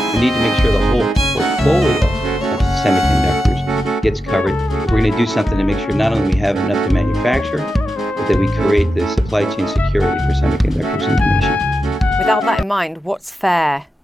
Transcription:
Already playing: E4 G#5
0.08 snare
0.15 D#2 C4 D#5, snare
0.38 G#3 C4 D#4 G#4, snare
0.58 F#1, kick
0.70 snare
0.78 G#3 C4 D#4 G#4, snare
0.98 G#3 C4 D#4 G#4, snare
1.15 F#1 C#4 G#5, kick
1.38 A3 C#4 D#4 F#4 A4 F#5, snare
1.50 snare
1.56 C#2 C#4 E5, snare
1.80 A3 C4 C#4 F#4 A4 D#5, snare
1.98 F#1 A3 C5, kick
2.14 snare
2.22 A3 C#4 F#4 A4, snare
2.39 A3 C#4 F#4 A4 C#5, snare
2.58 F#1 C#4 F#5, kick
2.84 A3 C#4 F#4 A4, snare
2.94 snare
3.03 C#2, snare
3.15 snare
3.25 A3 C#4 F#4 A4, snare
3.45 F#1, kick
3.66 A3 C#4 F#4 A4
3.76 snare
3.85 A3 C#4 F#4 A4, snare
4.03 F#1, kick
4.26 A3 C#4 F#4 A4 C#5, snare
4.46 C#2 A4, snare
4.58 snare
4.68 A3 C#4 F#4 G#4 A4, snare
4.79 snare
4.87 F#1 F#4, kick
4.99 snare
5.08 A3 C#4 E4 F#4, snare
5.12 A4
5.25 A3 C#4 E4 F#4, snare
5.29 A4
5.38 snare
5.43 D#4, kick
5.47 F#1
5.69 A3 C#4 F#4 A4, snare
5.90 C#2, snare
6.02 snare
6.13 A3 C#4 F#4 A4, snare
6.24 snare
6.32 F#1, kick
6.44 snare
6.53 A3 C#4 F#4 A4, snare
6.71 A3 C#4 F#4 A4, snare
6.82 snare
6.86 C#5
6.90 G#1 C5, kick
7.13 G#3 C4 D#4 G#4, snare
7.32 D#2 C#5, snare
7.44 snare
7.56 G#3 C4 D#4 G#4 D#5, snare
7.67 snare
7.75 G#1 C#5, kick
7.80 D#5
7.86 C#5, snare
7.95 G#3 C4 D#4 G#4 C5, snare
8.15 G#3 C4 D#4 G#4, snare
8.25 snare
8.33 A1, kick
8.46 snare
8.57 A3 C#4 E4 A4
8.67 snare
8.76 E2, snare
8.98 A3 C#4 E4 A4, snare
9.18 A1, kick
9.28 snare
9.39 A3 C#4 E4 A4 C#5, snare
9.48 snare
9.58 A3 C#4 E4 A4 D#5, snare
9.67 snare
9.76 F#1 E5, kick
9.99 A3 C#4 F#4 A4 F#5, snare
10.18 C#2, snare
10.29 snare
10.41 A3 C#4 F#4 A4
10.50 snare
10.60 F#1, kick
10.70 snare
10.81 A3 C#4 F#4 A4 E5, snare
10.98 A3 C#4 F#4 A4 F#5, snare
11.09 snare
11.18 F#1 G#5, kick
11.40 A3 C#4 F#4 A4 G#5, snare
11.59 C#2, snare
11.71 snare
11.82 A3 C#4 F#4 A4, snare
11.91 snare
12.01 F#1 F#5, kick
12.11 snare
12.21 A3 C#4 F#4 A4, snare
12.40 A3 C#4 F#4 A4 E5, snare
12.59 kick

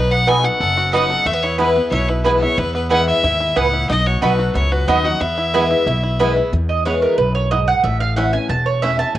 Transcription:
Already playing: B1 B2 D#4 B4
0.11 B3 F#5
0.27 F#3 B3 D#4 F#4 A4 D#5 G#5 B5
0.44 B3 D#4 F#4 F#5
0.60 F#1 F#2 A4
0.77 F#4
0.93 F#3 B3 D#4 F#4 D#5 F#5 B5
1.10 D#4 F#4 A4
1.26 E2 A3 E5
1.33 B3
1.43 E4 C#5
1.58 E3 G#3 B3 E4 B4 G#5
1.76 B3 E4
1.92 B1 B2 E4 C#5
2.09 E4 B4
2.24 E3 G#3 B3 E4 B4 G#5
2.42 B3 E4 C#5
2.58 E2 E4 B4
2.74 B3 B4
2.90 E3 G#3 B3 E4 B4 F#5 G#5
3.08 B3 E5
3.23 D#2 G#2 E4
3.40 E4
3.56 C#2 A2 B3 E4 B4 F#5 G#5
3.73 E4
3.89 B1 B2 D#4 D#5
4.06 F#4 C#5
4.22 B1 F#3 B3 D#4 F#4 A4 B4 D#5 B5
4.39 F#4
4.55 C#2 F#2 B3 C#5
4.72 F#4 B4
4.88 D#2 F#3 B3 D#4 F#4 D#5 B5
5.04 D#4 F#4 F#5
5.21 E2 B3 E5
5.38 E4
5.54 E3 G#3 B3 E4 B4 G#5
5.71 E4
5.87 B1 B2 E4
6.04 E4
6.19 E3 G#3 B3 E4 B4 G#5
6.36 B3 E4
6.53 E2
6.69 D#5
6.85 E3 G#3 B3 E4 C#5
7.02 A#4
7.18 B1 F#2 B4
7.35 C#5
7.51 G#2 B3 E4 D#5
7.68 F#5
7.84 A1 A2 E5
8.00 F5
8.16 E3 A3 C#4 E4 F#5
8.33 C#4 E4 G#5
8.49 E1 E2 A5
8.66 C#5
8.82 E3 A3 C#4 E4 E5
8.99 C#4 E4 A5
9.15 C#2 C#3 G#5

